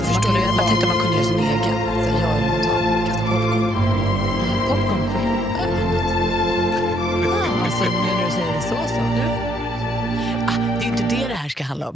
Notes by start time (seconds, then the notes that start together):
0.04 A1 A2 C6
0.50 A3 F4 C5
0.94 A1 A2
1.41 A3 F4 C5 A#5
1.86 A1 A2 A5
2.32 A3 F4 C5
2.79 A1 A2
3.25 A3 F4 C5 D6
3.71 G1 G2 A#3 E4 G4 C5 C6
4.18 A#3 E4 G4 C5
4.63 G1 G2
5.10 A#3 E4 G4 C5 A#5
5.57 F1 F2 A3 F4 A4 C5 A5
6.05 A3 F4 A4 C5
6.51 F1 F2
6.98 A3 F4 A4 C5 D6
7.46 A#1 A#2 A#3 D4 G4 D5 C6
7.94 A#3 D4 G4 D5
8.42 A#1 A#2 A#5
8.65 A5
8.89 A#3 D4 G4 D5 A#5
9.34 A#1 A#2 A5
9.84 A#3 D4 G4 D5
10.34 A#1 A#2 G5
10.87 A#3 D4 G4 D5
11.15 F5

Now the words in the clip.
jag man förstår kan det. ju Jag bara vara tänkte om man kunde göra sin egen. Alltså, jag är hon som kastar popcorn. Ah, popcorn queen. Ja, något. Ah, alltså, nu när du säger det så så. Ah, det är ju inte det det här ska handla om.